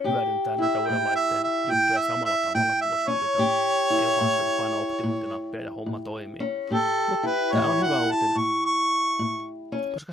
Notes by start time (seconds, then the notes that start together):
0.04 A2 G4
0.58 E4 E5
0.87 A2 G5
1.15 E5
1.44 E5
1.71 A2 G5
1.97 E5
2.25 E5
2.55 A2 G5
2.81 E5
3.08 C#4 C#5
3.38 A2 G4
3.90 E4
4.21 A2
5.03 A2
5.86 A2
6.40 C#4
6.70 A2 G4 A4
7.23 E4 B4
7.53 A2 C#5
7.83 F#5
8.11 A5
8.35 A2 C#6
8.66 C#6
9.19 A2
9.72 C#4